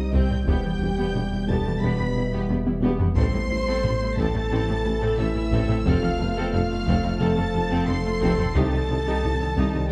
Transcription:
Already playing: C2 C3 G3 C4 D#4 G4 C5 D#5 D#6
0.12 C2 C4 G4 G5 G6, taiko
0.29 C2 C4 G4, taiko low-mid
0.46 E1 E2 B2 B3 G4 E5 G5 G6, taiko
0.63 E2 B3 G4
0.80 E1 E2 G3 E4
0.98 E2 B3 G4
1.13 E1 E2 B3 G4, taiko low-mid
1.31 E2 G3 E4
1.48 E1 E2 B3 G4 A4 A5 A6, taiko
1.65 E2 B3 G4
1.81 E1 E2 B3 G4 B4 B5 B6
1.99 E2 B3 G4
2.15 E1 E2 G3 E4
2.32 E2 B3 G4
2.49 E1 E2 B3 G4, taiko high
2.65 E2 G3 E4, taiko high
2.82 E1 E2 B3 G4, taiko high
3.00 E2 B3 G4, taiko low
3.14 A1 A2 C3 E3 A3 C4 A4 C5 C6 C7, taiko
3.33 A2 C4 A4
3.50 A1 A2 A3 E4 C5
3.66 A2 C4 A4
3.83 A1 A2 C4 A4, taiko low-mid
4.01 A2 A3 E4
4.17 A1 A2 C4 A4 A5 A6, taiko
4.34 A2 C4 A4
4.51 A1 A2 C4 A4
4.68 A2 C4 A4
4.84 A1 A2 A3 E4
5.01 A2 C4 A4
5.18 A1 A2 C4 E4 A4 E5 E6
5.34 A2 A3 E4
5.52 A1 A2 C4 A4, taiko
5.69 A2 C4 A4, taiko low-mid
5.84 F1 F2 F3 C4 F4 A4 F5 F6, taiko
6.02 F2 C4 A4, taiko rim
6.19 F1 F2 A3 B3 F4 A4
6.36 F2 C4 A4, taiko rim
6.53 F1 F2 C4 F4 A4 F5 F6, taiko low-mid
6.70 F2 A3 F4
6.86 F1 F2 C4 A4, taiko
7.03 F2 C4 A4
7.20 F1 F2 C4 A4 A5 A6
7.36 F2 C4 A4
7.54 F1 F2 A3 F4
7.70 F2 C4 A4
7.87 F1 F2 C4 A4 C6 C7
8.05 F2 A3 F4
8.21 F1 F2 C4 A4, taiko
8.38 F2 C4 A4, taiko low-mid
8.54 C2 D#3 G3 D#4 G4 A4 C5 A5 A6, taiko
8.72 C2 D#4 G4
8.89 C2 C4 D#4
9.06 C2 D#4 G4
9.24 C2 D#4 G4, taiko low-mid
9.40 C2 C4 D#4
9.57 C2 D#4 G4, taiko
9.74 C2 D#4 G4

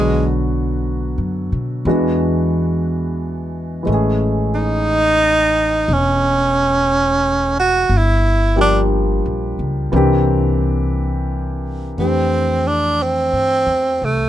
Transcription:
Already playing: B1 D3 F#3 G#3 B3 F#4
1.18 F#2
1.52 B2
1.85 E2 E3 G#3 B3 D4 F#4
3.83 A1 E3 G#3
3.88 A3 C#4
3.94 G#4
4.55 D#4
5.88 E1
5.93 C#4
7.60 F#4
7.89 G1
7.98 E4
8.56 F3 G3 A#3 D4 G4
8.61 D4
9.26 A#1
9.59 C#2
9.92 C2 E3 A#3 C4 D4
9.96 G4
11.98 F2 E3 A3 C4 D4 G4
12.68 D4
13.03 C4
13.33 G2
13.66 E2
14.02 C2 A3

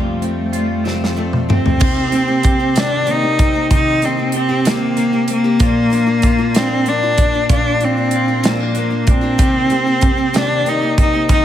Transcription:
Already playing: F2 C3 G3 A3 C4 F4
0.22 G3 A3 C4 F4, closed hi-hat
0.53 G3 A3 C4 F4, closed hi-hat
0.85 F2 C3 G3 A3 C4 F4, snare
1.04 snare
1.16 G3 A3 C4 F4
1.33 mid tom
1.49 G3 A3 C4 F4, mid tom
1.66 floor tom
1.79 C3 D#3 A#3 C4 G4, kick, crash
2.12 D#3 A#3 C4 G4, closed hi-hat
2.28 A#3 C4 G4
2.43 G4, kick, closed hi-hat
2.60 A#3 C4 G4
2.75 C3 D#3 A#3 C4 D4 G4, snare, closed hi-hat
3.06 D#3 A#3 C4 G4, closed hi-hat
3.11 D#4
3.23 A#3 C4 G4
3.39 C4, kick, closed hi-hat
3.54 A#3 C4 G4
3.71 C3 D#3 A#3 C4 D#4 G4, kick, closed hi-hat
4.01 D#3 A#3 C4 G4, closed hi-hat
4.17 A#3 C4 G4
4.32 G4, closed hi-hat
4.37 C4
4.49 A#3 C4 G4
4.65 C3 D#3 A#3 C4 G4, snare, closed hi-hat
4.96 D#3 A#3 C4 G4, closed hi-hat
5.13 A#3 C4 G4
5.28 C4, closed hi-hat
5.32 A#3
5.44 A#3 C4 G4
5.59 A#2 F3 A#3 D4 F4, kick, closed hi-hat
5.90 F3 A#3 D4 F4, closed hi-hat
6.07 A#3 D4 F4
6.22 F4, kick, closed hi-hat
6.38 A#3 D4 F4
6.55 A#2 F3 A#3 C4 D4 F4, snare, closed hi-hat
6.86 F3 A#3 D4 F4, closed hi-hat
7.03 A#3 D4 F4
7.18 D4, kick, closed hi-hat
7.34 A#3 D4 F4
7.49 A#2 F3 A#3 D4 F4, kick, closed hi-hat
7.81 F3 A#3 C4 D4 F4, closed hi-hat
7.97 A#3 D4 F4
8.11 F4, closed hi-hat
8.28 A#3 D4 F4
8.43 A#2 F3 A#3 C4 D4 F4, snare, closed hi-hat
8.48 A#3
8.60 D4
8.75 F3 A#3 D4 F4, closed hi-hat
8.90 A#3 D4 F4
9.07 C4 D4, kick, closed hi-hat
9.21 A#3 D4 F4
9.38 C3 D#3 A#3 C4 G4, kick, closed hi-hat
9.70 D#3 A#3 C4 G4, closed hi-hat
9.87 A#3 C4 G4
10.01 G4, kick, closed hi-hat
10.17 A#3 C4 G4
10.33 C3 D#3 A#3 C4 G4, snare, closed hi-hat
10.38 D4
10.65 D#3 A#3 C4 D#4 G4, closed hi-hat
10.82 A#3 C4 G4
10.98 C4 D#4, kick, closed hi-hat
11.13 A#3 C4 G4
11.29 C3 D#3 A#3 C4 D#4 G4, kick, closed hi-hat

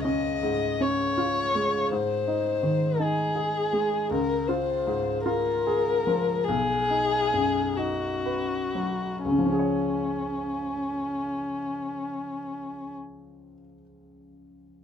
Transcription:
Already playing: C#2
0.03 C#4 D#5
0.43 G#2
0.80 C#4 C#5
1.18 F4
1.55 G#3
1.92 G#2 C5
2.28 D#4
2.63 D#3
2.99 D#4 G#4
3.35 G#4
3.73 G#3
4.11 C#2 A#4
4.47 F4 C5
4.87 G#2
5.23 F4 A#4
5.67 G#4
6.07 F3
6.44 B1 G#4
6.90 D#4
7.33 F#2
7.77 D#4 F#4
8.26 B4
8.75 F#3
9.24 C#2 C#4
9.31 C#3
9.39 F3
9.46 C#4
9.52 G#4
9.59 C#5

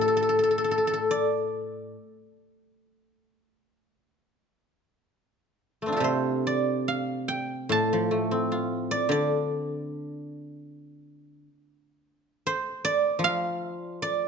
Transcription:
Already playing: A2 G4
0.01 A4
0.08 A4
0.17 A4
0.23 A4
0.29 A4
0.39 A4
0.44 A4
0.51 A4
0.58 A4
0.64 A4
0.71 A4
0.78 A4
0.87 A4
0.94 A4
1.11 D5
5.82 A3
5.86 C4 D4
5.92 F4
5.96 C3 G4 A4
6.04 C5
6.47 D5
6.88 F5
7.28 G5
7.69 A2 A5
7.93 F3
8.11 A3
8.31 C4
8.52 F4
8.91 D5
9.09 D3 D5
12.47 C5
12.85 D5
13.19 F3
13.24 F5
13.73 D5
14.02 D5

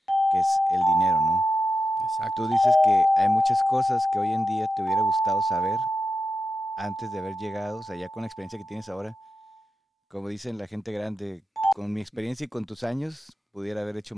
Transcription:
0.08 G5
0.81 A5
2.52 G5
2.64 D#5
2.69 G5
4.87 A5
11.56 A5
11.64 G5

